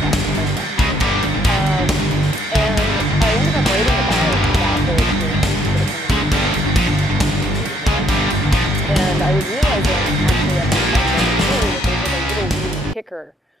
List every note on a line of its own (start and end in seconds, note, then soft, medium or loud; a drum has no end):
0.02 0.13 G1 medium
0.02 0.12 G2 medium
0.02 0.13 D3 medium
0.13 0.24 G1 medium
0.13 0.23 G2 medium
0.13 0.23 D3 medium
0.13 kick loud
0.13 snare loud
0.13 crash medium
0.24 0.36 G1 medium
0.24 0.34 G2 medium
0.24 0.34 D3 medium
0.35 0.57 G1 medium
0.35 0.53 G2 medium
0.35 0.53 D3 medium
0.35 crash medium
0.45 snare soft
0.57 muted distorted electric guitar stroke medium
0.57 muted overdriven electric guitar stroke medium
0.57 muted fingered electric bass stroke soft
0.57 crash medium
0.78 0.90 C#2 loud
0.78 0.89 C#3 loud
0.78 0.90 G#3 loud
0.78 kick loud
0.78 crash medium
0.90 1.01 G1 medium
0.90 0.98 G2 medium
0.90 0.99 D3 medium
1.00 1.22 G1 loud
1.00 1.22 G2 medium
1.00 1.22 D3 medium
1.00 1.23 G3 loud
1.00 kick loud
1.00 crash medium
1.23 1.35 G1 medium
1.23 1.33 G2 medium
1.23 1.33 D3 medium
1.23 crash medium
1.34 1.44 G1 medium
1.34 1.46 G2 medium
1.34 1.44 D3 medium
1.44 1.56 A#1 loud
1.44 1.56 A#2 loud
1.44 1.56 F3 loud
1.44 kick loud
1.44 crash medium
1.57 1.78 G1 medium
1.57 1.75 G2 medium
1.57 1.75 D3 medium
1.66 crash medium
1.77 1.89 G1 medium
1.77 1.88 G2 medium
1.77 1.89 D3 medium
1.89 2.00 G1 medium
1.89 1.99 G2 medium
1.89 1.99 D3 medium
1.89 kick loud
1.89 snare loud
1.89 crash medium
2.00 2.12 G1 medium
2.00 2.10 G2 medium
2.00 2.10 D3 medium
2.11 2.33 G1 medium
2.11 2.29 G2 medium
2.11 2.29 D3 medium
2.11 crash medium
2.22 snare soft
2.33 muted overdriven electric guitar stroke medium
2.33 muted distorted electric guitar stroke medium
2.33 muted fingered electric bass stroke soft
2.33 crash medium
2.55 2.66 C#2 loud
2.55 2.66 C#3 loud
2.55 2.66 G#3 loud
2.55 kick loud
2.55 crash medium
2.67 2.77 G1 medium
2.67 2.76 G2 medium
2.67 2.77 D3 medium
2.77 2.99 G1 loud
2.77 2.98 G2 medium
2.77 2.99 D3 loud
2.77 3.00 G3 loud
2.77 kick loud
2.77 crash medium
2.99 3.10 G1 medium
2.99 3.10 G2 medium
2.99 3.10 D3 medium
2.99 crash medium
3.11 3.22 G1 medium
3.11 3.22 G2 medium
3.11 3.22 D3 medium
3.22 3.32 A#1 loud
3.22 3.33 A#2 medium
3.22 3.33 F3 loud
3.22 kick loud
3.22 crash medium
3.32 3.53 G1 medium
3.32 3.51 G2 medium
3.32 3.51 D3 medium
3.45 crash medium
3.54 3.65 G1 medium
3.54 3.67 G2 medium
3.54 3.65 D3 medium
3.65 3.87 A#1 loud
3.65 3.87 A#2 medium
3.65 3.88 F3 medium
3.65 3.88 A#3 loud
3.65 snare loud
3.65 crash medium
3.88 4.09 C2 loud
3.88 4.10 C3 medium
3.88 4.10 G3 loud
3.88 4.11 C4 loud
3.88 kick loud
3.88 crash medium
4.10 4.31 A#1 medium
4.10 4.32 A#2 medium
4.10 4.32 F3 loud
4.10 4.33 A#3 medium
4.10 snare medium
4.21 high tom medium
4.33 4.53 G1 loud
4.33 4.55 G2 medium
4.33 4.55 D3 medium
4.33 4.56 G3 medium
4.33 mid tom medium
4.44 floor tom medium
4.53 4.75 G1 loud
4.53 4.77 G2 medium
4.53 4.74 D3 loud
4.53 4.76 G3 loud
4.53 kick loud
4.53 crash medium
4.57 4.77 D3 loud
4.57 4.78 G3 loud
4.77 4.88 G1 medium
4.77 4.89 G2 medium
4.77 4.89 D3 medium
4.77 crash medium
4.88 4.98 G1 medium
4.88 5.00 G2 medium
4.88 5.00 D3 medium
4.98 5.09 A#1 loud
4.98 5.10 A#2 medium
4.98 5.09 F3 loud
4.98 kick loud
4.98 crash medium
5.02 5.11 F3 loud
5.10 5.31 G1 medium
5.10 5.29 G2 medium
5.10 5.29 D3 medium
5.21 crash medium
5.34 5.42 G1 medium
5.34 5.43 G2 medium
5.34 5.44 D3 medium
5.43 5.53 G1 medium
5.43 5.55 G2 medium
5.43 5.55 D3 medium
5.43 kick loud
5.43 snare loud
5.43 crash medium
5.55 5.65 G1 medium
5.55 5.66 G2 medium
5.55 5.66 D3 medium
5.65 5.86 G1 medium
5.65 5.84 G2 medium
5.65 5.84 D3 medium
5.65 crash medium
5.76 snare soft
5.87 muted distorted electric guitar stroke medium
5.87 muted fingered electric bass stroke soft
5.87 muted overdriven electric guitar stroke medium
5.87 crash medium
6.10 6.20 C#2 loud
6.10 6.21 C#3 medium
6.10 6.21 G#3 loud
6.10 kick loud
6.10 crash medium
6.21 6.31 G1 medium
6.21 6.31 G2 medium
6.21 6.32 D3 medium
6.32 6.52 G1 loud
6.32 6.53 G2 loud
6.32 6.54 D3 loud
6.32 6.54 G3 loud
6.32 kick loud
6.32 crash medium
6.54 6.64 G1 medium
6.54 6.65 G2 medium
6.54 6.65 D3 medium
6.54 crash medium
6.64 6.75 G1 medium
6.64 6.77 G2 medium
6.64 6.75 D3 medium
6.76 6.86 A#1 medium
6.76 6.86 A#2 loud
6.76 6.87 F3 loud
6.76 kick loud
6.76 crash medium
6.87 7.08 G1 medium
6.87 7.05 G2 medium
6.87 7.05 D3 medium
6.98 crash medium
7.10 7.20 G1 medium
7.10 7.21 G2 medium
7.10 7.21 D3 medium
7.20 7.31 G1 medium
7.20 7.32 G2 medium
7.20 7.32 D3 medium
7.20 kick loud
7.20 snare loud
7.20 crash medium
7.33 7.42 G1 medium
7.33 7.43 G2 medium
7.33 7.43 D3 medium
7.42 7.64 G1 medium
7.42 7.61 G2 medium
7.42 7.61 D3 medium
7.42 crash medium
7.54 snare soft
7.65 muted fingered electric bass stroke soft
7.65 muted distorted electric guitar stroke medium
7.65 muted overdriven electric guitar stroke medium
7.65 crash medium
7.87 7.97 C#2 loud
7.87 7.97 C#3 loud
7.87 7.98 G#3 loud
7.87 kick loud
7.87 crash medium
7.98 8.08 G1 medium
7.98 8.07 G2 medium
7.98 8.08 D3 medium
8.08 8.29 G1 loud
8.08 8.30 G2 loud
8.08 8.30 D3 loud
8.08 8.31 G3 loud
8.08 kick loud
8.08 crash medium
8.30 8.41 G1 medium
8.30 8.42 G2 medium
8.30 8.42 D3 medium
8.30 crash medium
8.43 8.52 G1 medium
8.43 8.53 G2 medium
8.43 8.53 D3 medium
8.52 8.63 A#1 loud
8.52 8.63 A#2 medium
8.52 8.64 F3 loud
8.52 kick loud
8.52 crash medium
8.64 8.85 G1 medium
8.64 8.82 G2 medium
8.64 8.82 D3 medium
8.75 crash medium
8.86 8.96 G1 medium
8.86 8.96 G2 medium
8.86 8.97 D3 medium
8.96 9.07 G1 medium
8.96 9.08 G2 medium
8.96 9.09 D3 medium
8.96 kick loud
8.96 snare loud
8.96 crash medium
9.09 9.19 G1 medium
9.09 9.19 G2 medium
9.09 9.20 D3 medium
9.19 9.41 G1 medium
9.19 9.37 G2 medium
9.19 9.38 D3 medium
9.19 crash medium
9.41 muted distorted electric guitar stroke medium
9.41 muted overdriven electric guitar stroke medium
9.41 muted fingered electric bass stroke soft
9.41 crash medium
9.62 9.73 C#2 loud
9.62 9.74 C#3 medium
9.62 9.75 G#3 loud
9.62 kick loud
9.62 crash medium
9.75 9.84 G1 medium
9.75 9.86 G2 medium
9.75 9.86 D3 medium
9.84 10.06 G1 loud
9.84 10.08 G2 medium
9.84 10.08 D3 loud
9.84 10.08 G3 medium
9.84 kick loud
9.84 crash medium
10.06 10.18 G1 medium
10.06 10.20 G2 medium
10.06 10.20 D3 medium
10.06 crash medium
10.19 10.28 G1 medium
10.19 10.31 G2 medium
10.19 10.31 D3 medium
10.28 10.40 A#1 medium
10.28 kick loud
10.28 crash medium
10.32 10.41 A#2 medium
10.32 10.42 F3 loud
10.41 10.62 G1 medium
10.41 10.59 G2 medium
10.41 10.59 D3 medium
10.49 crash medium
10.64 10.74 G1 medium
10.64 10.75 G2 medium
10.64 10.75 D3 medium
10.72 10.95 A#1 medium
10.72 10.96 A#2 loud
10.72 10.96 F3 loud
10.72 snare loud
10.72 crash medium
10.76 10.97 A#3 loud
10.95 11.16 C2 loud
10.95 11.18 C3 medium
10.95 11.18 G3 loud
10.95 11.19 C4 loud
10.95 kick loud
10.95 crash medium
11.06 snare soft
11.17 11.39 A#1 loud
11.17 11.40 A#2 medium
11.17 11.40 F3 loud
11.17 11.41 A#3 medium
11.17 snare medium
11.39 11.61 G1 medium
11.39 11.62 G2 medium
11.39 11.63 D3 medium
11.39 11.63 G3 loud
11.39 snare medium
11.50 snare medium
11.62 11.73 G1 medium
11.62 11.73 G2 medium
11.62 11.74 D3 medium
11.62 kick loud
11.62 crash loud
11.74 muted distorted electric guitar stroke medium
11.74 muted overdriven electric guitar stroke soft
11.84 12.05 A#1 medium
11.84 12.07 A#2 medium
11.84 12.07 F3 loud
11.84 12.07 A#3 loud
11.84 kick loud
11.84 ride medium
12.05 12.38 C#2 medium
12.05 12.39 C#3 medium
12.05 12.40 G#3 medium
12.05 12.40 C#4 loud
12.05 ride medium
12.29 ride medium
12.40 12.50 G1 medium
12.40 12.50 G2 medium
12.40 12.51 D3 medium
12.51 12.61 G1 medium
12.51 12.62 G2 medium
12.51 12.62 D3 medium
12.51 kick loud
12.51 snare loud
12.51 ride medium
12.63 12.83 G1 medium
12.63 12.80 G2 medium
12.63 12.81 D3 medium
12.73 ride medium
12.84 12.93 G1 medium
12.84 12.93 G2 medium
12.84 12.93 D3 medium